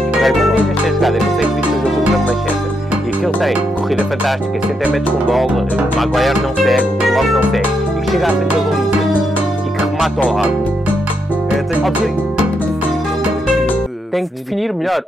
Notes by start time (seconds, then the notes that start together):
Already playing: D2 C5
0.13 F3 F4 G4 A#4, high bongo, high conga, high timbale, maracas
0.34 G1 A4, high bongo, low bongo, high conga, low timbale, maracas
0.56 D3 D4 D5, high bongo, high conga, high timbale, maracas
0.77 G4, high bongo, high timbale, maracas
0.99 F3 F4 G4, high bongo, high conga, maracas
1.19 F4, high bongo, high conga, high timbale, maracas
1.41 D2 D3 D4 D5, high conga, high timbale, maracas
1.63 F3 D4 F4 G4, high bongo, high conga, high timbale, maracas
1.85 F3 D#4 F4 G4, high bongo, high conga, maracas
2.05 G1 F4, high bongo, low bongo, high conga, high timbale, maracas
2.27 D3 D4 D5, high bongo, maracas
2.48 D3 D4 G4 D5, high bongo, high conga, high timbale, maracas
2.70 high bongo, high conga, maracas
2.90 D3 D4 D5, high bongo, high conga, high timbale, maracas
3.12 G2, high timbale, maracas
3.33 F3 F4 G4, high bongo, high conga, maracas
3.55 F3 F4 G4, high bongo, high conga, high timbale, maracas
3.77 G2, high bongo, low bongo, high conga, maracas
3.97 D3 D4 D5, high bongo, high conga, high timbale, maracas
4.19 high bongo, high conga, high timbale, maracas
4.40 F3 F4 G4, high bongo, high conga, maracas
4.62 high bongo, high conga, high timbale, maracas
4.84 D2 D3 D4 D5, high conga, high timbale, maracas
5.05 F3 F4 G4, high bongo, high conga, high timbale, maracas
5.21 high timbale
5.26 F3 F4 G4, high bongo, high conga, maracas
5.49 C2, high bongo, low bongo, high conga, low timbale, maracas
5.70 D#3 D#4 D#5, high bongo, high conga, maracas
5.79 low timbale
5.91 D#3 D#4 F4 D#5, high bongo, high conga, high timbale, maracas
6.13 G4, high bongo, high conga, maracas
6.34 D#3 D#4 D#5, high bongo, high conga, high timbale, maracas
6.55 G2 C5, high timbale, maracas
6.77 G3 G4 A#4, high bongo, high conga, maracas
6.99 G3 G4 A#4, high bongo, high conga, high timbale, maracas
7.21 C#2 A4, high bongo, low bongo, high conga, low timbale, maracas
7.42 C#3 C#4 C#5, high bongo, high conga, high timbale, maracas
7.64 G4, high bongo, high conga, high timbale, maracas
7.86 E3 E4 G4, high bongo, high conga, maracas
8.08 F#4, high bongo, high conga, high timbale, maracas
8.28 G2 C#3 C#4 C#5, high conga, high timbale, maracas
8.50 E3 E4 G4, high bongo, high conga, high timbale, maracas
8.71 E3 E4 G4, high bongo, high conga, maracas
8.92 G2 D#4, high bongo, low bongo, high conga, high timbale, maracas
9.14 D3 D4 D5, high bongo, high conga, maracas
9.36 D3 D4 F4 D5, high bongo, high conga, high timbale, maracas
9.57 high bongo, high conga, maracas
9.79 D3 D4 D5, high bongo, high conga, high timbale, maracas
10.00 D2, high timbale, maracas
10.22 F3 F4 G4, high bongo, high conga, maracas
10.43 F3 F4 G4, high bongo, high conga, high timbale, maracas
10.65 G1, high bongo, low bongo, high conga, maracas
10.86 D3 D4 D5, high bongo, high conga, high timbale, maracas
11.07 high bongo, high conga, high timbale, maracas
11.29 F3 F4 G4, high bongo, high conga, maracas
11.51 high bongo, high conga, high timbale, maracas
11.72 D2 D3 D4 D5, high conga, high timbale, maracas
11.95 F3 F4 G4, high bongo, high conga, high timbale, maracas
12.17 F3 F4 G4, high bongo, high conga, maracas
12.38 D#2, high bongo, high conga, high timbale, low timbale, maracas
12.53 low bongo
12.60 D#3 D#4 D#5, high conga, maracas
12.68 low bongo
12.81 D#3 D#4 F4 D#5, high bongo, high conga, high timbale, maracas
13.03 G4, high bongo, high conga, maracas
13.24 D#3 D#4 D#5, high bongo, high conga, high timbale, maracas
13.46 A#1 C5, high timbale, maracas
13.69 G3 G4 A#4, high bongo, high conga, maracas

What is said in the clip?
Agora, quando claro. vês esta jogada, não sei se viste o jogo contra o Manchester, e que ele tem corrida fantástica, 100 metros com bola, o Maguire não segue, o Lindelof não segue, e que chega à frente da baliza e que remata ao lado... É, tem, tem que definir, ali tem que... De, tem que definir melhor.